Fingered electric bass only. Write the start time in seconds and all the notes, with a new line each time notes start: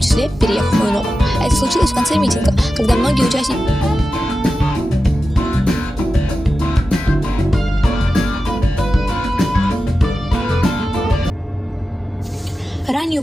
0.10 G1
0.59 F1
1.04 muted fingered electric bass stroke
1.20 G1
1.35 G1
2.14 G2
2.44 C2
2.58 D2
3.06 C2
3.52 muted fingered electric bass stroke
3.68 D2
3.81 D2
4.61 D3
4.91 C2
5.05 D2
5.54 C2
5.99 muted fingered electric bass stroke
6.16 D2
6.30 muted fingered electric bass stroke
6.46 D2
7.08 D3
7.39 F#1
7.53 G1
8.00 F1
8.45 muted fingered electric bass stroke
8.63 G1
8.76 G1
9.56 G2
9.86 F1
10.02 G1
10.49 F1
10.94 muted fingered electric bass stroke
11.11 G1
11.24 G1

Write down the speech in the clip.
числе переехав мою ногу. Это случилось в конце митинга, когда многие участники Ранее